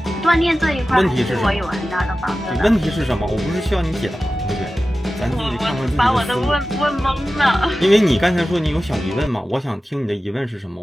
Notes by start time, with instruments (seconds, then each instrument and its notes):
0.04 steel-string acoustic guitar D3 A3 C4 F#4, clean electric guitar B5, snare, closed hi-hat
0.22 steel-string acoustic guitar C4 F#4, clean electric guitar F#5, muted upright bass stroke, closed hi-hat
0.32 upright bass C2, steel-string acoustic guitar C3, clean electric guitar E5, kick, snare, closed hi-hat
0.51 clean electric guitar D5, muted upright bass stroke, closed hi-hat
0.60 upright bass D2, steel-string acoustic guitar D3, clean electric guitar E5, snare, closed hi-hat
0.78 clean electric guitar B4, kick, closed hi-hat
0.88 upright bass D#2, steel-string acoustic guitar D#3, clean electric guitar A4, kick, closed hi-hat
1.07 clean electric guitar F#4, closed hi-hat
1.15 steel-string acoustic guitar D#3 A3 C4 F#4, clean electric guitar A4, snare, closed hi-hat
1.33 steel-string acoustic guitar C4 F#4, clean electric guitar A4, muted upright bass stroke, closed hi-hat
1.44 upright bass A1, steel-string acoustic guitar A3, kick, snare, closed hi-hat
1.62 closed hi-hat
1.71 steel-string acoustic guitar D#3 A3 C4 F#4, snare, closed hi-hat
1.89 steel-string acoustic guitar C4 F#4, muted upright bass stroke, closed hi-hat
1.99 upright bass A1, steel-string acoustic guitar A2, clean electric guitar A5, kick, closed hi-hat
2.18 closed hi-hat
2.27 steel-string acoustic guitar E3 G3 C#4 E4, clean electric guitar B5, snare, closed hi-hat
2.44 steel-string acoustic guitar C#4 E4, clean electric guitar F#5, muted upright bass stroke, closed hi-hat
2.55 upright bass E1, steel-string acoustic guitar G2, clean electric guitar E5, kick, snare, closed hi-hat
2.72 clean electric guitar C5, closed hi-hat
2.82 steel-string acoustic guitar F#2, clean electric guitar E5, snare, closed hi-hat
2.99 clean electric guitar B4, kick, closed hi-hat
3.09 upright bass E1, steel-string acoustic guitar E2, clean electric guitar G4, kick, closed hi-hat
3.27 clean electric guitar F#4, closed hi-hat
3.37 steel-string acoustic guitar D3 G#3 B3 E4, clean electric guitar G4, snare, closed hi-hat
3.54 steel-string acoustic guitar B3 E4, clean electric guitar G#4, muted upright bass stroke, closed hi-hat
3.65 upright bass B1, steel-string acoustic guitar B2, kick, snare, closed hi-hat
3.83 closed hi-hat
3.92 steel-string acoustic guitar D3 G#3 B3 E4, snare, closed hi-hat
4.10 steel-string acoustic guitar B3 E4, muted upright bass stroke, closed hi-hat
4.20 upright bass E1, steel-string acoustic guitar E2, clean electric guitar F#5, kick, closed hi-hat
4.39 closed hi-hat
4.48 steel-string acoustic guitar D3 G#3 B3 E4, snare, closed hi-hat
4.66 steel-string acoustic guitar B3 E4, clean electric guitar C#5, muted upright bass stroke, closed hi-hat
4.75 upright bass B1, steel-string acoustic guitar B2, clean electric guitar B4, kick, snare, closed hi-hat
4.93 clean electric guitar G#4, closed hi-hat
5.04 steel-string acoustic guitar D3 G#3 B3 E4, snare, closed hi-hat
5.21 steel-string acoustic guitar B3 E4, kick, closed hi-hat
5.32 upright bass A1, steel-string acoustic guitar A2, kick, closed hi-hat
5.50 closed hi-hat
5.59 steel-string acoustic guitar E3 G3 C#4 E4, snare, closed hi-hat
5.77 steel-string acoustic guitar C#4 E4, muted upright bass stroke, closed hi-hat
5.87 upright bass D2, steel-string acoustic guitar D3, kick, snare, closed hi-hat
6.05 closed hi-hat
6.15 steel-string acoustic guitar D3 A3 C4 F#4, snare, closed hi-hat
6.32 steel-string acoustic guitar C4 F#4, muted upright bass stroke, closed hi-hat
6.43 upright bass A1, steel-string acoustic guitar A2, clean electric guitar F#5, kick, closed hi-hat
6.61 closed hi-hat
6.69 steel-string acoustic guitar E3 G3 C#4 E4, snare, closed hi-hat
6.87 steel-string acoustic guitar C#4 E4, clean electric guitar C#5, muted upright bass stroke, closed hi-hat
6.98 upright bass E1, steel-string acoustic guitar E2, clean electric guitar B4, kick, snare, closed hi-hat
7.16 clean electric guitar E4, closed hi-hat
7.26 steel-string acoustic guitar D3 G#3 B3 E4, snare
7.36 snare
7.43 steel-string acoustic guitar B3 E4, muted upright bass stroke, snare
7.54 upright bass A1, steel-string acoustic guitar A2, clean electric guitar F#4, kick, crash
7.71 clean electric guitar B4, ride
7.81 steel-string acoustic guitar E3 G3 C#4 E4, clean electric guitar C#5, snare, ride
7.98 steel-string acoustic guitar C#4 E4, clean electric guitar E5, muted upright bass stroke, ride
8.09 upright bass E2, steel-string acoustic guitar B2, clean electric guitar E5, kick, snare, ride
8.28 ride
8.38 steel-string acoustic guitar C#3, snare, ride
8.55 muted upright bass stroke, ride
8.66 upright bass D2, steel-string acoustic guitar D3, kick, ride
8.83 ride
8.92 steel-string acoustic guitar D3 A3 C4 F#4, snare, ride
9.10 steel-string acoustic guitar C4 F#4, clean electric guitar B4, muted upright bass stroke, ride
9.20 upright bass A1, steel-string acoustic guitar F#2, clean electric guitar D5, kick, snare, ride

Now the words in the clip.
锻炼这一块对我有很大的帮助。问题是什么？我不是需要你解答，同学，咱自己看看自己的把我都问问懵了。因为你刚才说你有小疑问嘛，我想听你的疑问是什么？